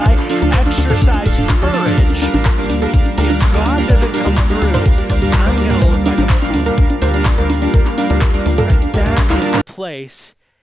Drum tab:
HH |xxoxxxoxxxoxxxox|xxoxxxoxxxoxxxox|xxoxxxoxxxoxxxox|xxoxxxoxxxoxxxox|
CP |-x--x-------x---|----x-------x---|-x--x-------x---|----x-------x---|
T2 |-------o---o---o|----------------|-------o---o---o|----------------|
CG |--oo------o---o-|--oo------o---o-|--oo------o---o-|--oo------o---o-|
BD |o---o---o-o-o---|o---o---o---o---|o---o---o-o-o---|o---o---o---o---|

HH |xxoxxxoxxxoxxxox|
CP |-x--x-------xx-x|
T2 |-------o---o---o|
CG |--oo------o---o-|
BD |o---o---o-o-o---|